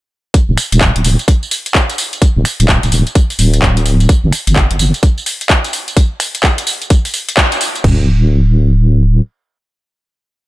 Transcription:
0.34 kick, closed hi-hat, tambourine
0.49 D1
0.58 finger snap, open hi-hat, tambourine
0.72 D1, closed hi-hat, tambourine
0.81 kick, clap, tambourine
0.96 D1, closed hi-hat
1.04 D1, open hi-hat, tambourine
1.19 closed hi-hat, tambourine
1.28 kick, closed hi-hat, tambourine
1.43 tambourine
1.51 open hi-hat, tambourine
1.66 closed hi-hat, tambourine
1.75 kick, clap, tambourine
1.90 closed hi-hat, tambourine
1.98 open hi-hat, tambourine
2.13 closed hi-hat, tambourine
2.22 kick, closed hi-hat, tambourine
2.36 D1
2.45 finger snap, open hi-hat, tambourine
2.60 D1, closed hi-hat, tambourine
2.69 kick, clap, tambourine
2.83 D1, closed hi-hat, tambourine
2.92 D1, open hi-hat, tambourine
3.07 closed hi-hat, tambourine
3.15 kick, closed hi-hat, tambourine
3.30 open hi-hat, tambourine
3.39 D1, open hi-hat, tambourine
3.54 closed hi-hat, tambourine
3.62 kick, clap, tambourine
3.77 closed hi-hat, tambourine
3.86 open hi-hat, tambourine
4.00 closed hi-hat, tambourine
4.09 kick, closed hi-hat, tambourine
4.24 G1
4.33 finger snap, open hi-hat, tambourine
4.47 G1, closed hi-hat, tambourine
4.56 kick, clap, tambourine
4.71 G1, closed hi-hat
4.79 G1, open hi-hat, tambourine
4.94 closed hi-hat, tambourine
5.03 kick, closed hi-hat, tambourine
5.18 tambourine
5.26 open hi-hat, tambourine
5.41 closed hi-hat, tambourine
5.50 kick, clap, tambourine
5.65 closed hi-hat, tambourine
5.73 open hi-hat, tambourine
5.88 closed hi-hat, tambourine
5.97 kick, closed hi-hat, tambourine
6.20 finger snap, open hi-hat, tambourine
6.35 closed hi-hat, tambourine
6.43 kick, clap, tambourine
6.58 closed hi-hat, tambourine
6.67 open hi-hat, tambourine
6.82 closed hi-hat, tambourine
6.90 kick, closed hi-hat, tambourine
7.05 open hi-hat, tambourine
7.14 open hi-hat, tambourine
7.29 closed hi-hat, tambourine
7.37 kick, clap, tambourine
7.52 closed hi-hat, tambourine
7.61 open hi-hat, tambourine
7.76 closed hi-hat, tambourine
7.84 D1, kick, floor tom, crash

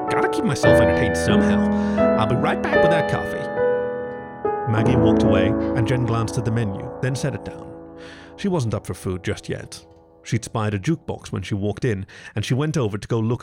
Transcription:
Already playing: B1 D4 F#4 A4 B4
0.08 A4
0.63 E2 D5
1.29 G#3
1.98 B3 E5
2.73 G#4 D5
3.57 B4
4.45 G#4
4.77 A1
4.85 E2
4.94 E3
5.03 A3
5.12 C#4
5.20 E4
5.25 C#5

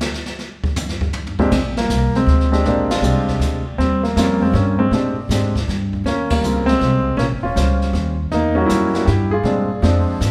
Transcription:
0.01 snare
0.14 snare
0.26 snare
0.39 snare
0.64 kick
0.76 floor tom, hi-hat pedal
0.89 snare
1.01 kick
1.13 floor tom
1.26 floor tom
1.39 A#2 G#3 C4 D4 G4, kick
1.51 A#1 G#3 C4, brush sweep, kick, snare, crash
1.77 G3 A#3, snare
1.90 C2, snare, hi-hat pedal
2.14 G#3 C4, muted upright bass stroke, snare
2.26 D2, snare
2.40 snare
2.52 G#3 C4 D4 G4, snare
2.65 A#1 A#3 D4, brush sweep, snare
2.91 D4 F4, snare, ride
3.02 C2 G#3 C4 D4 G4, hi-hat pedal
3.29 kick, snare
3.40 D2, snare, hi-hat pedal
3.78 D#2 G3 C4, brush sweep, snare
4.03 G3 A#3, snare
4.16 F2 G3 A#3 C4 C#4 F4, snare, hi-hat pedal
4.42 G#3 C4
4.53 G2 A#3 C#4, snare
4.79 G#3 C4
4.91 A#2 G#3 C4 D4 G4, brush sweep, snare
5.29 G#2 G#3 C4 D4 G4, snare, hi-hat pedal
5.56 kick, snare
5.68 G2, snare
5.93 kick
6.04 D#2 A#3 C#4, brush sweep, snare
6.30 G3 A#3, kick, crash
6.41 C#2 C#3 C4 G4, hi-hat pedal
6.45 F4
6.66 G#3 C4, snare
6.80 C2, snare
7.17 A#1 A#3 C#4, brush sweep, snare
7.31 G1
7.43 D#1 C#4 F4
7.55 C#2 G3 C#4 F4 C5, snare, hi-hat pedal
7.82 snare
7.93 D#2, snare
8.31 E2 A#3 D#4, brush sweep, snare
8.55 G3 A#3 C#4 F#4
8.66 F#2 C#4 E4, snare, hi-hat pedal
8.94 G3 A#3 C#4 F#4, snare
9.06 G2 E4 G4, snare
9.31 F4 G#4
9.43 A#2 G3 G#3 C4 D4, brush sweep, snare
9.82 F2 F3 G#3 C4 D4, snare
10.21 G#2, snare, hi-hat pedal

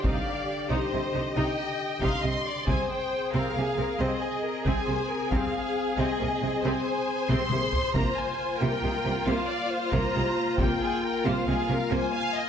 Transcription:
Already playing: D3 G4
0.04 C2 C3 D#4 D5 F5, taiko
0.70 C2 C3 D#4 C5 D#5
0.92 C2 C3 C4
1.14 C2 C3 D#4
1.36 C2 C3 D#4 D#5 G5
2.01 C2 C3 D#4 F5 C6, taiko
2.24 C2 C3 C4 D#5
2.46 D5
2.67 C2 C3 C4 G#4 C5 G#5, taiko
2.90 G5
3.33 C2 C3 C4 A#4 F5
3.55 C2 C3 A#3 G#4
3.77 C2 C3 C4 A#4
3.99 C2 C3 C4 C5 D#5
4.21 G#4
4.44 A#4
4.65 C2 C3 C4 G#4 G#5, taiko
4.86 C2 C3 A#3 C5
5.09 A#4
5.31 C2 C3 C4 G#4 F5, taiko
5.97 C2 C3 C4 D#5
6.19 C2 C3 A#3
6.41 C2 C3 C4
6.63 C2 C3 C4 C5 G#5
7.29 C2 C3 C4 C6, taiko mid
7.50 C2 C3 A#3, taiko mid
7.73 taiko low
7.94 C2 C3 A#3 F4 A#5, taiko
8.17 G#5
8.60 C2 C3 A#3 A#4 G5
8.83 C2 C3 G#3
9.05 C2 C3 A#3
9.26 C2 C3 A#3 C5 F5
9.49 D5
9.71 C5
9.92 C2 C3 A#3 A#5, taiko
10.15 C2 C3 G#3
10.59 C2 C3 A#3 A#4 G5, taiko
10.82 G#4
11.05 A#4
11.24 C2 C3 A#3 C5 F5
11.47 C2 C3 G#3 G#4
11.68 C2 C3 A#3 A#4
11.90 C2 C3 A#3 C5 G#5
12.15 F5
12.36 D#5

